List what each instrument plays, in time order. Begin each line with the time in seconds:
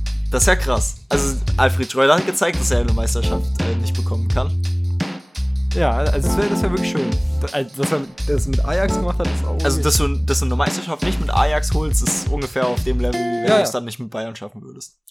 Already playing: sub bass G#1
0.06 closed hi-hat, tambourine
0.26 tambourine
0.41 kick, closed hi-hat, tambourine
0.60 closed hi-hat, tambourine
0.75 kick, closed hi-hat, tambourine
0.96 tambourine
1.10 sub bass G#1, snare, closed hi-hat, tambourine
1.30 sub bass G#1, tambourine
1.46 sub bass F2, kick, closed hi-hat, tambourine
1.68 tambourine
1.83 closed hi-hat, tambourine
2.01 tambourine
2.18 snare, closed hi-hat, tambourine
2.38 tambourine
2.53 sub bass C2, snare, closed hi-hat, tambourine
2.72 kick, tambourine
2.88 kick, closed hi-hat, tambourine
3.08 closed hi-hat, tambourine
3.23 tine electric piano F3 A3 C4 A4, kick, closed hi-hat, tambourine
3.44 tambourine
3.59 sub bass F2, snare, closed hi-hat, tambourine
3.80 tambourine
3.95 closed hi-hat, tambourine
4.14 tambourine
4.30 kick, closed hi-hat, tambourine
4.49 tambourine
4.64 closed hi-hat, tambourine
4.84 tambourine
5.00 snare, closed hi-hat, tambourine
5.20 tambourine
5.35 sub bass C2, closed hi-hat, tambourine
5.56 tambourine
5.71 closed hi-hat, tambourine
5.91 tambourine
6.06 kick, closed hi-hat, tambourine
6.23 tine electric piano F3 A3, kick, tambourine
6.28 tine electric piano C4 A4
6.42 snare, closed hi-hat, tambourine
6.61 kick, tambourine
6.77 closed hi-hat, tambourine
6.97 snare, tambourine
7.12 sub bass D2, kick, closed hi-hat, tambourine
7.32 tambourine
7.48 closed hi-hat, tambourine
7.68 tambourine
7.83 snare, closed hi-hat, tambourine
8.03 tambourine
8.18 sub bass A1, closed hi-hat, tambourine
8.38 kick, tambourine
8.53 kick, closed hi-hat, tambourine
8.73 closed hi-hat, tambourine
8.87 tine electric piano F#3 A3 D4 A4, kick, closed hi-hat, tambourine
9.08 tambourine
9.25 sub bass D2, snare, closed hi-hat, tambourine
9.44 tambourine
9.59 closed hi-hat, tambourine
9.80 tambourine
9.95 kick, closed hi-hat, tambourine
10.14 tambourine
10.28 closed hi-hat, tambourine
10.49 tambourine
10.66 snare, closed hi-hat, tambourine
10.85 tambourine
10.99 sub bass A1, snare, closed hi-hat, tambourine
11.20 tambourine
11.36 kick, closed hi-hat, tambourine
11.56 tambourine
11.72 kick, closed hi-hat, tambourine
11.91 kick, tambourine
12.07 snare, closed hi-hat, tambourine
12.26 kick, tambourine
12.42 closed hi-hat, tambourine
12.62 snare, tambourine
12.77 sub bass A1, kick, closed hi-hat, tambourine
12.99 tambourine
13.13 clean electric guitar F4, closed hi-hat, tambourine
13.33 tambourine
13.48 clean electric guitar G4, snare, closed hi-hat, tambourine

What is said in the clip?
Das ist ja krass. Also Alfred Schreuder hat gezeigt, dass er eine Meisterschaft äh, nicht bekommen kann. Ja, also das wäre das wär wirklich schön. Äh, dass er das mit Ajax gemacht hat, ist auch. Also, dass du, dass du eine Meisterschaft nicht mit Ajax holst, ist ungefähr auf dem Level, wie wenn ja, du es dann nicht mit Bayern schaffen würdest.